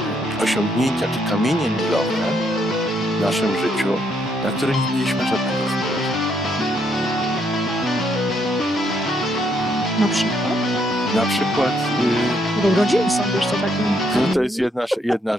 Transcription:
Already playing: D2 A2 D3
0.23 D2 A2 D3
0.38 D2 A2 D3
0.55 A2 E3 A3
0.85 E2 B2 E3
1.02 E2 B2 E3
1.17 A2 E3 A3
1.48 A2 E3 A3
1.64 A2 E3 A3
1.78 A2 E3 A3 A4
1.93 B4
2.10 A2 E3 A3 C5
2.24 A2 E3 A3
2.40 A2 E3 A3
2.57 A4
2.71 A2 E3 A3 B4
2.87 A2 E3 A3 A4
3.02 A2 E3 A3
3.33 A2 E3 A3
3.49 C3 G3 C4
3.65 C3 G3 C4
3.95 C3 G3 C4
4.11 C3 G3 C4
4.26 C3 G3 C4
4.56 C3 G3 C4
4.72 C3 G3 C4 C6
4.87 C3 G3 C4 A5
5.06 D5
5.19 C3 G3 C4 G5
5.35 C3 G3 C4 D5
5.50 C3 G3 C4 C5
5.68 G4
5.81 C3 G3 C4 A4 C5
5.97 C3 G3 C4 G4 C5
6.13 G2 D3 G3 D4 D5
6.30 E4 E5
6.44 G2 D3 G3 E4 E5
6.59 D2 A2 D3 F#4 F#5
6.75 D2 A2 D3 A4 A5
6.93 F#4 F#5
7.06 D2 A2 D3
7.22 D2 A2 D3
7.37 A2 E3 A3 E4 E5
7.54 E4 E5
7.67 A2 E3 A3
7.82 B2 F#3 B3 D4
7.87 D5
7.98 B2 F#3 B3 C#4 C#5
8.13 B3 B4
8.29 B2 F#3 B3 B4
8.45 B2 F#3 B3
8.60 G2 D3 G3 D4 D5
8.76 E4 E5
8.90 G2 D3 G3 E4 E5
9.06 D2 A2 D3 F#4 F#5
9.22 D2 A2 D3 A4 A5
9.35 F#4 F#5
9.53 D2 A2 D3
9.67 D2 A2 D3
9.82 A2 E3 A3 E4
9.86 E5
9.99 E4 E5
10.14 A2 E3 A3 E4 E5
10.29 B2 F#3 B3 D4 D5
10.44 B2 F#3 B3
10.63 B3 B4
10.76 B2 F#3 B3 B4
10.80 B5
10.91 B2 F#3 B3
11.07 G2 D3 G3 A4 A5
11.23 G4 G5
11.38 G2 D3 G3
11.53 D2 A2 D3 F#4 F#5
11.67 D2 A2 D3
11.84 G4 G5
11.98 D2 A2 D3 A4 A5
12.14 D2 A2 D3 E4
12.18 E5
12.29 A2 E3 A3
12.45 E4 E5
12.60 A2 E3 A3
12.75 B2 F#3 B3 F#4 F#5
12.91 B2 F#3 B3
13.21 B2 F#3 B3 B4
13.36 B2 F#3 B3 C#4 C#5
13.53 G2 D3 G3 D4 D5
13.68 E4 E5
13.84 G2 D3 G3
13.99 D2 A2 D3 F#4 F#5
14.15 D2 A2 D3 A4 A5

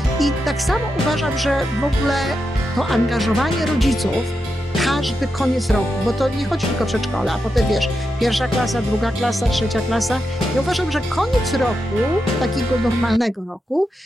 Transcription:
0.04 C2 C3 E3 G3 C4 E4 G4 C5 E5 C6, kick, crash
0.36 C2 G3 E4 G4, ride
0.40 C4
0.67 C2 E3 G3 C4 E4, kick, ride
0.71 G4
0.99 A1 G3 C4 E4 G4 C5 E5, snare, ride
1.03 C3
1.29 C2 E3 G3 C4 E4, ride
1.33 G4
1.61 C2 G3 C4 E4 G4, ride
1.92 F1 F2 C3 F3 A3 C4 F4 A4 C5 F5, kick, ride
2.24 F1 F3 A3 C4 F4 A4, ride
2.55 F1 F3 A3 C4 F4, kick, ride
2.59 A4
2.87 D2 F3 A3 C4 F4 A4 C5 E5, snare
3.18 F1 F3 A3 C4 F4 A4, snare
3.35 snare
3.49 F1 F3 A3 C4 F4 A4, snare
3.66 snare
3.80 F1 F3 C4 F4 A4 C5 F5 C6, kick, crash
4.11 F1 C4 F4 A4, ride
4.43 F1 F3 C4 F4 A4, ride
4.75 D2 F3 C4 F4 A4 C5 F5, snare, ride
5.06 F1 F3 C4 F4 A4, ride
5.38 F1 C4 F4 A4, ride
5.69 G1 G2 D3 G3 B3 D4 G4 B4 D5 G5 B5, kick, ride
6.01 G1 G3 B3 D4 G4, ride
6.32 G1 G3 B3 D4 G4, ride
6.63 F1 G2 D3 G3 B3 D4 G4 B4 D5 F5, snare, ride
6.94 G1 G3 B3 D4 G4 A5, ride
7.26 B1 G3 B3 D4 G4 F5, ride
7.57 C2 C3 G3 C4 E4 G4 C5 E5 G5 C6, kick, crash
7.89 C2 C4 E4 G4, ride
8.20 C2 G3 C4 E4 G4, ride
8.52 A1 C3 G3 C4 E4 G4 C5 E5 G5, snare, ride
8.84 C2 G3 C4 E4 G4, ride
9.14 G2 E4 G4, ride
9.19 C4
9.46 F1 F3 C4 F4 A4 C5 F5 A5, kick, ride
9.77 F1 F4 A4, ride
9.81 C4
10.09 F1 F3 C4 F4 A4, ride
10.38 D2 F4 A4 C5 F5 A5, snare, ride
10.43 F3 C4
10.71 F1 F3 C4 F4 A4, ride
11.02 F1 C4 F4 A4, ride
11.33 F1 F2 C3 F3 A3 C4 F4 A4 C5 F5 A5, kick, crash
11.64 F1 F3 A3 F4 A4, ride
11.69 C4
11.96 F1 F3 A3 C4 F4 A4, ride
12.27 D2 F3 A3 C4 F4 A4 C5 F5 C6, snare, ride
12.59 F1 F3 A3 C4 F4 A4, ride
12.90 F1 F3 A3 C4 F4 A4, ride

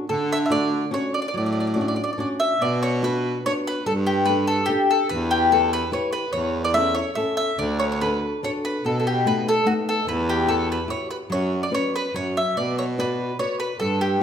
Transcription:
0.09 D3 A4
0.32 E5
0.46 E5
0.50 A3 D4 F#4 D5
0.91 C#4 D4 F#4 C#5
1.14 D5
1.22 D5
1.28 D5
1.34 A2 F#3 D5
1.46 D5
1.52 D5
1.60 D5
1.67 D5
1.74 C#4 D4 F#4 D5
1.81 D5
1.88 D5
1.96 D5
2.04 D5
2.13 D5
2.18 C#4 D4 F#4 D5
2.40 E5
2.61 B2 D5
2.83 C#5
3.02 B3 D4 F#4 B4
3.46 B3 D4 F#4 C#5
3.67 B4
3.86 G2 G3 A4
4.06 G4
4.25 D4 G4 A4 B4
4.47 A4
4.66 D4 G4
4.70 A4
4.91 A4
5.09 E2 E3 B4
5.31 G4
5.52 E4 G4 A4 B4
5.73 B4
5.92 E4 G4 B4 C#5
6.13 B4
6.33 E2 E3 C#5
6.64 D5
6.74 C#4 E4 A4 E5
6.95 C#5
7.15 C#4 E4 A4 E5
7.37 E5
7.58 D2 D3 D5
7.79 C#5
7.92 C#5
8.01 D4 F#4 A4 B4
8.43 D4 F#4 A4 C#5
8.65 B4
8.83 B2 A4
9.00 A4
9.07 G4
9.25 A3 B3 D#4 B4
9.49 A4
9.65 A3 B3 D#4 F#4
9.89 A4
10.06 E2 E3 B4
10.29 G4
10.47 E4 F#4 G4 A4
10.72 B4
10.88 E4 F#4 G4 C#5
11.11 B4
11.30 F#2 F#3 C#5
11.63 D5
11.71 C#4 F#4 B4 C#5
11.96 B4
12.14 F#2 F#3 C#5
12.37 E5
12.56 B2 B3 D5
12.79 C#5
12.98 F#4 B4 D5
13.39 F#4 B4 C#5 D5
13.60 B4
13.79 G2 G3 A4
14.01 G4

